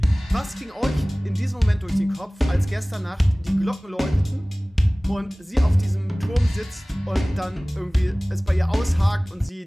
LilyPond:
<<
  \new Staff \with { instrumentName = "Upright bass" } { \clef bass \time 6/8 \key a \mixolydian \tempo 4. = 76 g,16 r16 g8 r8 d,16 g,4~ g,16 | g,16 r16 g8 r8 d,16 g,4~ g,16 | g,16 r16 g8 r8 d,16 g,4~ g,16 | g,16 r16 g8 r8 d,16 g,4~ g,16 |
g,16 g,16 r8 g,8. g,8 d,8 r16 | a,16 g,8. e,8 r16 e,16 g,8 r16 a,16 | }
  \new DrumStaff \with { instrumentName = "Drums" } \drummode { \time 6/8 <cymc bd>8 hh8 hh8 <hh sn>8 hh8 hh8 | <hh bd>8 hh8 hh8 <hh bd sn>8 hh8 hh8 | <hh bd>8 hh8 hh8 <hh sn>8 hh8 hh8 | <hh bd>8 hh8 hh8 <hh bd sn>8 hh8 tommh16 tomfh16 |
<cymc bd>8 hh8 hh8 <hh bd sn>8 hh8 hh8 | <hh bd>8 hh8 hh8 <hh bd sn>8 hh8 hh8 | }
>>